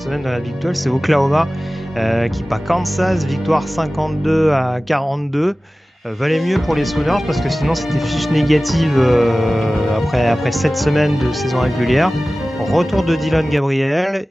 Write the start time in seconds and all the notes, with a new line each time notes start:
Already playing: A#1 A#2 A#3 D4 F4 A#4 D5
0.18 F#1 F#2 C#4 F#4 C#5
2.30 G1 G2 A#3 D4 G4 A#4, taiko
3.10 taiko
4.43 reverse cymbal
6.29 C4 C5
6.56 A#1 A#2 D4 A#4 D5 F5 A#5, taiko, impact
6.68 A#2 A4 A#4, taiko mid
6.82 A#1 A#2 A#4
6.96 A#2 A#4, taiko
7.08 A#1 A#2 G4 A4 A#4 G5
7.22 A#2 A#4
7.26 F4 F5
7.36 A#1 A#2 A#4, taiko
7.45 A#2 D#4 D#5
7.49 A4 A#4, taiko mid
7.62 A#1 A#2 D4 A#4 D5, taiko
7.76 A#2 A4 A#4
7.89 A#1 A#2 A#4, taiko mid
8.02 A#2 A#4, taiko
8.15 A#1 A#2 A4 A#4
8.28 A#2 A#4
8.42 A#1 A#2 A#4
8.55 A#2 A4 A#4
8.68 F#1 F#2 C#4 A#4 C#5 F#5, taiko
8.81 F#2 G#4 A#4, taiko mid
8.94 F#1 F#2 A#4
9.07 F#2 A#4, taiko
9.21 F#1 F#2 A#3 G#4 A#4
9.34 F#2 A#4
9.47 F#1 F#2 A#4, taiko
9.61 F#2 G#4 A#4, taiko mid
9.74 F#1 F#2 A#3 A#4, taiko
9.87 F#2 G#4 A#4
10.00 F#1 F#2 A#4, taiko mid
10.14 F#2 A#4, taiko
10.26 F#1 F#2 C#4 G#4 A#4 C#5
10.41 F#2 A#4
10.53 F#1 F#2 C4 A#4 C5
10.67 F#2 G#4 A#4
10.80 G1 G2 D4 G4 A#4 D5 A#5, taiko
10.94 G2 G4 A4, taiko mid
11.07 G1 G2 G4 A#4
11.20 G2 G4 A#4, taiko
11.33 G1 G2 G4 A4 G5
11.47 G2 G4 A#4 F5
11.51 F4 F5
11.60 G1 G2 G4 A#4, taiko
11.69 D#4 D#5
11.73 G2 G4 A4, taiko mid
11.86 G1 G2 D4 G4 A#4 D5, taiko
11.99 G2 G4 A4
12.13 G1 G2 G4 A#4, taiko mid
12.26 G2 G4 A#4, taiko
12.39 G1 G2 C4 G4 A4 C5
12.53 G2 G4 A#4
12.66 G1 G2 G4 A#4
12.80 G2 G4 A4
12.92 D#2 C4 G4 A#4 C5 D#5, taiko
13.06 D#2 G4 A4, taiko mid
13.19 D#2 G4 A#4
13.32 D#2 G4 A#4, taiko
13.45 D#2 A#3 G4 A4 A#4